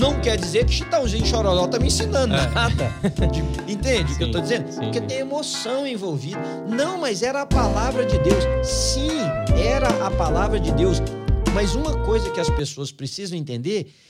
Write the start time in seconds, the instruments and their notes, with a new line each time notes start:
Already playing: grand piano A2 A3 C#4 F4 G4
0.00 fingered electric bass C#2, grand piano A2 A3 C#4 F4 G4, clean electric guitar F4 G4 C#5, kick, closed hi-hat
0.38 closed hi-hat
0.43 muted fingered electric bass stroke, cross-stick
0.62 fingered electric bass B1, kick, cross-stick
0.79 clean electric guitar F4 G4 C#5, closed hi-hat
1.05 fingered electric bass C#2
1.19 fingered electric bass D2, grand piano D3 A3 C4 E4 F4 G4, kick, closed hi-hat
1.44 cross-stick
1.59 grand piano D3 A3 C4 E4 F4 G4, closed hi-hat
1.81 fingered electric bass E2, kick
1.99 muted clean electric guitar stroke, cross-stick, closed hi-hat
2.38 fingered electric bass D2, clean electric guitar F4 G4 C5, closed hi-hat
2.78 clean electric guitar F4 G4 C5, closed hi-hat
3.02 muted fingered electric bass stroke
3.16 fingered electric bass C2, grand piano D3 A3 C4 E4 F4, kick, closed hi-hat
3.21 grand piano A4
3.54 closed hi-hat
3.59 muted clean electric guitar stroke, cross-stick
3.80 fingered electric bass D2, cross-stick
3.95 fingered electric bass D2, clean electric guitar F4 G4 C5, closed hi-hat
4.36 grand piano E3 C4 D4 G4 G#4
4.76 grand piano E3 C4 D4 G4 G#4
5.16 muted clean electric guitar stroke
5.54 clean electric guitar D4 G#4 C5
5.95 muted clean electric guitar stroke
6.33 grand piano E3 C4 D4 G4 A#4, clean electric guitar D4 G#4 C5
6.72 clean electric guitar D4 G#4 C5
7.51 fingered electric bass A1, grand piano A2 A3 C4 G4 C5, tonewheel organ G3 A3 C4 G4, kick, closed hi-hat, crash
7.76 snare
7.91 viola C5, closed hi-hat
8.12 fingered electric bass B1, kick
8.30 clean electric guitar C4 G4 B4, snare, closed hi-hat
8.69 fingered electric bass A1, closed hi-hat
9.09 clean electric guitar C4 G4 B4, closed hi-hat
9.14 viola E5
9.34 muted fingered electric bass stroke
9.47 fingered electric bass G1, grand piano A2 A3 C4 G4, kick, closed hi-hat
9.51 grand piano D5, viola D5
9.85 closed hi-hat
9.90 viola C5, snare
10.10 fingered electric bass B1, snare
10.26 grand piano A2 A3 C4 G4 B4, closed hi-hat
10.30 fingered electric bass G1, viola A4
10.67 fingered electric bass A1, grand piano A2 A3 C#4 G4 A#4, tonewheel organ C#3 A#4, closed hi-hat
10.71 viola G4
10.92 snare
11.07 viola G4, closed hi-hat
11.28 fingered electric bass G1, kick
11.42 viola A4
11.46 clean electric guitar C#4 G4 A#4, snare, closed hi-hat
11.50 viola A#4
11.85 fingered electric bass A#1, closed hi-hat
11.92 viola A#4
12.25 closed hi-hat
12.48 muted fingered electric bass stroke, kick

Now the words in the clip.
Não quer dizer que Chitãozinho Chororó tá me ensinando é. nada. De, entende sim, o que eu tô dizendo? Sim, Porque sim. tem emoção envolvida. Não, mas era a palavra de Deus. Sim, uhum. era a palavra de Deus. Mas uma coisa que as pessoas precisam entender,